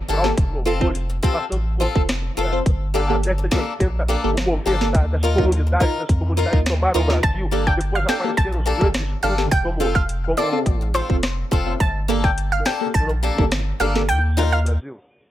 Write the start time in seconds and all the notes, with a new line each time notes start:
0.08 G1 A#3 D4 G4 A4
0.24 A#3 G4 A4, snare
0.37 F1, kick, closed hi-hat
0.65 C4 F4 A4
0.81 C4 F4 C5, kick
0.95 closed hi-hat
1.10 muted steel-string acoustic guitar stroke
1.23 C4 F4 G4 A4, kick
1.52 A1, closed hi-hat
1.80 C4 F4 A4 C5
1.95 F1 C4 F4 A4, kick
2.09 cross-stick, snare, closed hi-hat
2.37 F1 C4 F4 A4
2.52 C4 F4 C5
2.66 G1, kick, closed hi-hat
2.94 A#3 D4 G4 A4
3.10 A#3 G4 A4
3.23 closed hi-hat
3.38 muted steel-string acoustic guitar stroke
3.51 A#3 D4 G4 A4, kick, cross-stick, snare
3.80 A#1, kick, closed hi-hat
4.08 A#3 D4 G4 A4
4.24 G1 A#3 G4 A4
4.37 cross-stick, snare, closed hi-hat
4.66 G1 A#3 D4 G4 A4
4.81 A#3 G4 A4, snare
4.95 D#2, kick, closed hi-hat
5.23 D#4 F4 A#4
5.38 D#4 F4 A#4, kick
5.52 closed hi-hat
5.67 muted steel-string acoustic guitar stroke
5.80 D#4 F4 A#4, kick
6.09 F2, kick, closed hi-hat
6.37 D#4 F4 A#4
6.53 D#2 D#4 F4 A#4, kick
6.66 cross-stick, snare, closed hi-hat
6.94 D#2 D#4 F4 A#4
7.10 D#4 F4 A#4, muted steel-string acoustic guitar stroke, snare
7.23 G1 A5, kick, closed hi-hat
7.51 A#3 D4 G4 A4
7.67 G5, kick
7.81 closed hi-hat
7.95 F5
8.08 A#3 D4 G4 A4 G5, cross-stick, snare
8.24 A#3 G4 A4
8.37 A#1 A5, kick, closed hi-hat
8.52 muted steel-string acoustic guitar stroke
8.66 A#3 D4 G4 A4
8.81 G1 A#3 G4 A4, kick
8.94 cross-stick, snare, closed hi-hat
9.23 G1 A#3 D4 G4 A4 F5
9.38 A#3 G4 A4, snare
9.51 F1 G5, kick, closed hi-hat
9.80 C4 F4 A4
9.95 F5, kick
10.09 closed hi-hat
10.37 C4 F4 A4 D5
10.52 C4 F4 A4
10.66 A1, kick, closed hi-hat
10.81 muted steel-string acoustic guitar stroke
10.94 C4 F4 A4 C5
11.09 F1 C4 F4 A4, kick
11.23 cross-stick, snare, closed hi-hat
11.51 F1 C4 F4 A4, kick
11.66 C4 F4 C5
11.80 G1 A5, kick, closed hi-hat
12.08 A#3 D4 G4 A4
12.24 G5, kick
12.38 closed hi-hat
12.52 F5
12.65 A#3 D4 G4 A4 C5 G5, cross-stick, snare
12.81 A#3 G4 A4
12.94 A#1 A5, kick, closed hi-hat
13.09 muted steel-string acoustic guitar stroke
13.23 A#3 D4 G4 A4
13.38 G1 A#3 G4 A4, kick
13.52 cross-stick, snare, closed hi-hat
13.80 G1 A#3 D4 G4 A4 F5
13.95 A#3 G4 A4, snare
14.09 D#2 G5, closed hi-hat
14.37 D#4 F4 A#4
14.52 F5
14.66 closed hi-hat